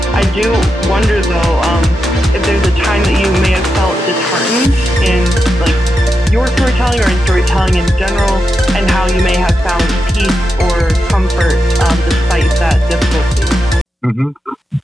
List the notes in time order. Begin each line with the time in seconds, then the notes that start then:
Already playing: A#1 A#3 C4 D4 F4 A4 A#4 C5 D5 A5, riser
0.03 closed hi-hat
0.13 A#1 F4 A#4 C5 D5 A5
0.23 kick, snare, closed hi-hat
0.43 closed hi-hat
0.52 A#1 C4 F4 A4 A#4 C5 D5 G5
0.63 kick, snare, closed hi-hat
0.81 A#1 C4 F4 A4 A#4 C5 D5 A5, closed hi-hat
1.03 kick, snare, closed hi-hat
1.14 A#1 F4 A#4 C5 D5 A5
1.23 closed hi-hat
1.42 C2 C3 A#3 D4 E4 G4 A#4 C5 D5 A5, kick, snare, closed hi-hat
1.46 D5
1.64 snare, closed hi-hat
1.74 C2 E4 A#4 C5 D5 A5
1.84 kick, snare, closed hi-hat
2.04 snare, closed hi-hat
2.12 C2 A#3 E4 G4 A4 A#4 C5 D5 G5
2.24 kick, snare, closed hi-hat
2.44 C2 E4 A#4 C5 D5 A5, snare, closed hi-hat
2.64 kick, snare, closed hi-hat
2.75 C2 E4 A#4 C5 D5 A5
2.84 snare, closed hi-hat
3.03 A#3 E4 G4 A5, kick, snare, closed hi-hat
3.07 D5
3.15 snare
3.25 snare, closed hi-hat
3.35 C2 E4 A#4 C5 D5 A5, snare
3.45 kick, snare, closed hi-hat
3.55 snare
3.65 snare, closed hi-hat
3.74 C2 A#3 E4 G4 A4 A#4 C5 D5 G5, snare
3.85 reverse cymbal
4.16 E4 A#4 C5 D5 A#5
4.26 snare
4.36 E4 A#4 C5 D5 A#5, snare
4.46 snare
4.56 snare
4.66 A#1 A#4 D5 A5 A6, kick, closed hi-hat, crash, downlifter
4.86 closed hi-hat
4.96 A#1 F4 A#4 C5 D5 A5 A6
5.06 A#4, closed hi-hat
5.26 closed hi-hat
5.31 closed hi-hat
5.36 A#1 F4 A#4 C5 D5 G5 G6, closed hi-hat
5.41 closed hi-hat
5.46 snare, closed hi-hat
5.66 A#1 F4 A#4 C5 D5 A5 A6, snare, closed hi-hat
5.87 closed hi-hat
5.97 A#1 F4 A#4 C5 D5 A5 A6
6.07 D5, closed hi-hat
6.12 closed hi-hat
6.27 A#1 F4 A#4 C5 D5 A5 A6, kick, closed hi-hat
6.37 D5
6.47 closed hi-hat
6.57 A#1 F4 A#4 A5 A6, snare
6.67 snare, closed hi-hat
6.87 kick, closed hi-hat
6.92 closed hi-hat
6.97 A#1 F4 A#4 C5 D5 G5 G6, closed hi-hat
7.02 closed hi-hat
7.07 snare, closed hi-hat
7.27 A#1 F4 A#4 C5 D5 A5 A6, closed hi-hat
7.38 A4
7.47 closed hi-hat
7.58 F1 A4 C5 E5 A5 A6, kick
7.68 kick, closed hi-hat
7.73 closed hi-hat
7.88 F1 F4 A4 C5 A5 A6, kick, closed hi-hat
8.08 closed hi-hat
8.18 F1 F4 A4 C5 E5 A5 A6
8.28 C5, closed hi-hat
8.48 closed hi-hat
8.53 closed hi-hat
8.58 F1 F4 A4 C5 E5 G5 G6, closed hi-hat
8.64 closed hi-hat
8.68 snare, closed hi-hat
8.88 F1 F4 A4 C5 E5 A5 A6, snare, closed hi-hat
9.09 closed hi-hat
9.19 F1 F4 A4 C5 E5 A5 A6
9.29 E5, closed hi-hat
9.34 closed hi-hat
9.49 F1 F4 A4 C5 E5 A5 A6, kick, closed hi-hat
9.59 E5
9.69 closed hi-hat
9.79 F1 F4 A4 C5 E5 A5 A6, snare
9.89 snare, closed hi-hat
10.09 kick, closed hi-hat
10.14 closed hi-hat
10.20 F1 F4 A4 C5 E5 G5 G6, closed hi-hat
10.25 closed hi-hat
10.29 snare, closed hi-hat
10.50 closed hi-hat
10.60 F1 F4 A4 C5 E5 C6 C7
10.70 closed hi-hat
10.80 F1 C7, kick
10.90 kick, closed hi-hat
10.95 closed hi-hat
11.10 A#1 F4 A#4 C5 D5 A5 A6, kick, closed hi-hat
11.30 closed hi-hat
11.40 A#1 F4 A#4 C5 D5 A5 A6
11.50 A#4, closed hi-hat
11.70 closed hi-hat
11.75 closed hi-hat
11.81 A#1 F4 A#4 C5 D5 G5 G6, closed hi-hat
11.86 closed hi-hat
11.90 snare, closed hi-hat
12.11 A#1 F4 A#4 C5 D5 A5 A6, snare, closed hi-hat
12.31 closed hi-hat
12.41 A#1 F4 A#4 C5 D5 A5 A6
12.51 D5, closed hi-hat
12.56 closed hi-hat
12.71 A#1 F4 A#4 C5 A6, kick, closed hi-hat
12.81 D5
12.91 closed hi-hat
13.01 A#1 F4 A#4 C5 D5 A5 A6, snare
13.11 snare, closed hi-hat
13.31 kick, closed hi-hat
13.37 closed hi-hat
13.42 A#1 F4 A#4 C5 D5 G5 G6, closed hi-hat
13.47 closed hi-hat
13.52 snare, closed hi-hat
13.71 A#1 F4 A#4 C5 D5 A5 A6, closed hi-hat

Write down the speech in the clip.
I do wonder though um, if there's a time that you may have felt disheartened in like your storytelling or in storytelling in general, and how you may have found peace or comfort um, despite that difficulty. Mm-hmm.